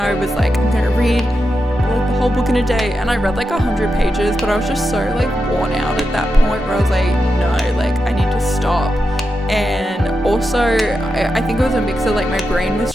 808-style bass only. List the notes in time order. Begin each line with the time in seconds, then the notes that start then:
Already playing: D1
0.39 B1
1.79 G1
3.59 E1
5.19 D1
6.79 B1
8.19 G1
9.99 E1
11.59 D1